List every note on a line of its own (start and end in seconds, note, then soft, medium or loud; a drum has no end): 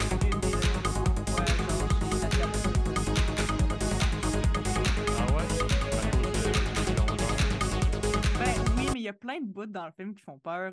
0.00 0.08 G#1 loud
0.00 8.94 G#3 medium
0.00 0.09 G#3 medium
0.00 6.15 G#4 medium
0.00 clap medium
0.00 open hi-hat loud
0.00 high woodblock soft
0.11 0.18 G#1 medium
0.11 0.17 F#3 loud
0.11 0.30 F#4 medium
0.11 closed hi-hat medium
0.21 0.27 G#3 medium
0.21 kick loud
0.21 closed hi-hat medium
0.32 0.39 G#1 medium
0.32 0.41 G#3 medium
0.32 closed hi-hat medium
0.32 high woodblock medium
0.42 0.50 G#1 loud
0.42 0.48 F#3 loud
0.42 0.68 G#4 loud
0.42 open hi-hat loud
0.53 0.60 G#1 medium
0.53 0.59 G#3 medium
0.53 open hi-hat medium
0.53 high woodblock soft
0.64 0.72 G#3 medium
0.64 kick loud
0.64 clap loud
0.64 closed hi-hat loud
0.74 0.82 G#1 medium
0.74 0.80 F#3 loud
0.74 closed hi-hat medium
0.85 0.92 G#1 loud
0.85 0.90 G#3 medium
0.85 1.11 F#4 loud
0.85 open hi-hat loud
0.85 high woodblock medium
0.95 1.03 G#1 medium
0.95 1.04 G#3 medium
0.95 closed hi-hat medium
1.06 1.12 F#3 loud
1.06 kick loud
1.06 closed hi-hat medium
1.06 high woodblock soft
1.16 1.24 G#1 medium
1.16 1.22 G#3 medium
1.16 closed hi-hat medium
1.27 1.34 G#1 loud
1.27 1.36 G#3 medium
1.27 1.46 G#4 loud
1.27 open hi-hat loud
1.38 1.45 G#1 loud
1.38 1.43 F#3 loud
1.38 high woodblock medium
1.48 1.54 G#3 medium
1.48 kick loud
1.48 clap loud
1.48 closed hi-hat loud
1.59 1.66 G#1 medium
1.59 1.67 G#3 medium
1.59 1.85 F#4 loud
1.59 closed hi-hat medium
1.59 high woodblock soft
1.69 1.77 G#1 loud
1.69 1.75 F#3 loud
1.69 open hi-hat loud
1.80 1.87 G#1 loud
1.80 1.86 G#3 medium
1.80 closed hi-hat medium
1.90 1.99 G#3 medium
1.90 kick loud
1.90 closed hi-hat medium
1.90 high woodblock medium
2.01 2.08 G#1 medium
2.01 2.07 F#3 loud
2.01 2.20 F#4 medium
2.01 open hi-hat medium
2.11 2.19 G#1 loud
2.11 2.17 G#3 medium
2.11 open hi-hat loud
2.11 high woodblock soft
2.22 2.29 G#1 medium
2.22 2.31 G#3 medium
2.22 closed hi-hat medium
2.33 2.38 F#3 loud
2.33 2.59 G#4 loud
2.33 kick loud
2.33 clap loud
2.33 closed hi-hat loud
2.43 2.51 G#1 medium
2.43 2.49 G#3 medium
2.43 closed hi-hat medium
2.43 high woodblock medium
2.54 2.61 G#1 loud
2.54 2.62 G#3 medium
2.54 open hi-hat loud
2.64 2.72 G#1 medium
2.64 2.70 F#3 loud
2.64 closed hi-hat medium
2.64 high woodblock soft
2.75 2.81 G#3 medium
2.75 2.94 F#4 loud
2.75 kick loud
2.75 closed hi-hat medium
2.85 2.93 G#1 medium
2.85 2.94 G#3 medium
2.85 closed hi-hat medium
2.96 3.03 G#1 loud
2.96 3.02 F#3 loud
2.96 open hi-hat loud
2.96 high woodblock medium
3.07 3.14 G#1 loud
3.07 3.12 G#3 medium
3.07 3.33 D#4 loud
3.07 closed hi-hat medium
3.17 3.26 G#3 medium
3.17 kick loud
3.17 clap loud
3.17 closed hi-hat loud
3.17 high woodblock soft
3.28 3.35 G#1 medium
3.28 3.33 F#3 loud
3.28 closed hi-hat medium
3.38 3.46 G#1 loud
3.38 3.44 G#3 medium
3.38 clap medium
3.38 open hi-hat loud
3.49 3.56 G#1 medium
3.49 3.57 G#3 medium
3.49 3.68 D#4 loud
3.49 closed hi-hat medium
3.49 high woodblock medium
3.59 3.65 F#3 loud
3.59 kick loud
3.59 closed hi-hat medium
3.70 3.77 G#1 medium
3.70 3.76 G#3 medium
3.70 closed hi-hat medium
3.70 high woodblock soft
3.81 3.88 G#1 loud
3.81 3.89 G#3 medium
3.81 4.06 F#4 medium
3.81 open hi-hat loud
3.91 3.98 G#1 medium
3.91 3.97 F#3 loud
3.91 open hi-hat medium
4.02 4.07 G#3 medium
4.02 kick loud
4.02 clap loud
4.02 high woodblock medium
4.12 4.20 G#1 medium
4.12 4.21 G#3 medium
4.12 closed hi-hat medium
4.23 4.30 G#1 loud
4.23 4.29 F#3 loud
4.23 4.49 D#4 medium
4.23 open hi-hat loud
4.23 high woodblock soft
4.33 4.41 G#1 medium
4.33 4.39 G#3 medium
4.33 closed hi-hat medium
4.44 4.53 G#3 medium
4.44 kick loud
4.44 closed hi-hat medium
4.54 4.62 G#1 medium
4.54 4.60 F#3 loud
4.54 closed hi-hat medium
4.54 high woodblock medium
4.65 4.72 G#1 loud
4.65 4.71 G#3 medium
4.65 4.84 F#4 loud
4.65 open hi-hat loud
4.76 4.83 G#1 loud
4.76 4.84 G#3 medium
4.76 closed hi-hat medium
4.76 high woodblock soft
4.86 4.92 F#3 loud
4.86 kick loud
4.86 clap loud
4.86 closed hi-hat medium
4.97 5.04 G#1 medium
4.97 5.02 G#3 medium
4.97 5.23 G#4 loud
4.97 closed hi-hat soft
5.07 5.15 G#1 loud
5.07 5.16 G#3 medium
5.07 open hi-hat loud
5.07 high woodblock medium
5.18 5.25 G#1 medium
5.18 5.24 F#3 loud
5.18 closed hi-hat medium
5.28 5.34 G#3 medium
5.28 kick loud
5.28 closed hi-hat medium
5.28 high woodblock soft
5.39 5.46 G#1 medium
5.39 5.48 G#3 medium
5.39 5.58 B4 medium
5.39 open hi-hat medium
5.50 5.57 G#1 loud
5.50 5.53 G#3 medium
5.50 open hi-hat loud
5.60 5.67 G#1 medium
5.60 5.64 G#3 medium
5.60 high woodblock medium
5.71 5.76 B3 medium
5.71 5.97 C#5 loud
5.71 kick loud
5.71 clap loud
5.71 closed hi-hat medium
5.81 5.89 G#1 medium
5.81 5.90 G#3 medium
5.81 closed hi-hat medium
5.81 high woodblock soft
5.92 5.99 G#1 loud
5.92 5.95 A3 loud
5.92 open hi-hat loud
6.02 6.10 G#1 medium
6.02 6.11 A3 loud
6.02 closed hi-hat medium
6.13 6.22 G#3 medium
6.13 6.32 G#4 loud
6.13 8.94 C#5 medium
6.13 kick loud
6.13 closed hi-hat medium
6.23 6.31 G#1 medium
6.23 6.29 F#3 loud
6.23 closed hi-hat medium
6.23 high woodblock soft
6.34 6.41 G#1 loud
6.34 6.40 G#3 medium
6.34 open hi-hat loud
6.45 6.52 G#1 loud
6.45 6.53 G#3 medium
6.45 6.71 F#4 loud
6.45 closed hi-hat medium
6.55 6.61 F#3 loud
6.55 kick loud
6.55 clap loud
6.55 closed hi-hat medium
6.55 high woodblock medium
6.66 6.73 G#1 medium
6.66 6.71 G#3 medium
6.66 closed hi-hat soft
6.76 6.84 G#1 loud
6.76 6.85 G#3 medium
6.76 clap medium
6.76 open hi-hat loud
6.76 high woodblock soft
6.87 6.94 G#1 medium
6.87 6.93 F#3 loud
6.87 7.06 F#4 loud
6.87 closed hi-hat medium
6.97 7.03 G#3 medium
6.97 kick loud
6.97 closed hi-hat medium
7.08 7.15 G#1 medium
7.08 7.17 G#3 medium
7.08 closed hi-hat soft
7.08 high woodblock medium
7.18 7.26 G#1 loud
7.18 7.24 F#3 loud
7.18 7.44 G#4 loud
7.18 open hi-hat loud
7.29 7.37 G#1 medium
7.29 7.35 G#3 medium
7.29 open hi-hat medium
7.29 high woodblock soft
7.40 7.48 G#3 medium
7.40 kick loud
7.40 clap loud
7.40 closed hi-hat medium
7.50 7.58 G#1 medium
7.50 7.56 F#3 loud
7.50 closed hi-hat medium
7.61 7.68 G#1 medium
7.61 7.67 G#3 medium
7.61 7.87 F#4 medium
7.61 open hi-hat loud
7.61 high woodblock medium
7.71 7.79 G#1 medium
7.71 7.80 G#3 medium
7.71 closed hi-hat medium
7.82 7.88 F#3 loud
7.82 kick loud
7.82 closed hi-hat medium
7.82 high woodblock soft
7.92 8.00 G#1 medium
7.92 7.98 G#3 medium
7.92 closed hi-hat medium
8.03 8.10 G#1 loud
8.03 8.12 G#3 medium
8.03 8.22 G#4 loud
8.03 open hi-hat loud
8.14 8.21 G#1 loud
8.14 8.19 F#3 loud
8.14 closed hi-hat medium
8.14 high woodblock medium
8.24 8.30 G#3 medium
8.24 kick loud
8.24 clap loud
8.24 closed hi-hat medium
8.35 8.42 G#1 medium
8.35 8.43 G#3 medium
8.35 8.61 F#4 loud
8.35 closed hi-hat medium
8.35 high woodblock soft
8.45 8.53 G#1 loud
8.45 8.51 F#3 loud
8.45 open hi-hat loud
8.56 8.63 G#1 medium
8.56 8.62 G#3 medium
8.56 closed hi-hat medium
8.66 8.75 G#3 medium
8.66 kick loud
8.66 closed hi-hat medium
8.66 high woodblock medium
8.77 8.84 G#1 medium
8.77 8.83 F#3 loud
8.77 8.94 F#4 medium
8.77 open hi-hat medium
8.88 8.94 G#1 loud
8.88 8.93 G#3 medium
8.88 open hi-hat loud
8.88 high woodblock soft